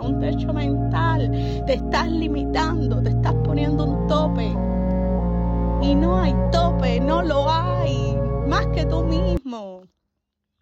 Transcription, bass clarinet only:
Already playing: C#3
3.27 D#3
3.90 F3
4.55 F#3
5.19 F3
5.82 F#3
6.46 F3
7.76 C#3
8.41 D#3
9.04 F3

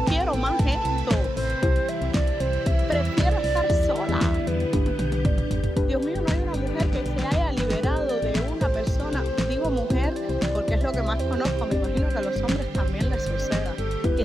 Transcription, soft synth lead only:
0.07 G5
0.33 G5
0.59 A5
1.11 C5
1.37 C5
1.89 E5
2.15 D5
2.41 C5
2.66 E5
2.92 E5
3.18 D5
3.44 D5
3.95 E5
4.47 B4
7.57 B4
7.83 C5
8.09 D5
8.35 E5
8.61 C5
8.87 C5
9.64 B4
9.90 C5
10.16 D5
10.29 C5
10.42 D5
10.81 E5
11.20 C5
11.71 D5
11.84 C5
12.75 C5
13.01 C5
13.78 A4
14.04 B4

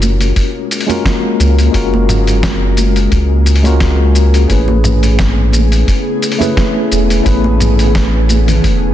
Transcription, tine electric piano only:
Already playing: G#3 C#4 F4 F#4 A#4
0.87 G#3 C#4 F4 F#4 A#4
1.72 G#3 C#4 F4 F#4
1.76 A#4
3.63 G#3 C#4 F4 F#4
3.67 A#4
4.48 A3 C#4 E4 G#4
4.52 B4
6.38 A3 C#4 E4 G#4
6.42 B4
7.23 A3 C#4 E4 G#4
7.27 B4

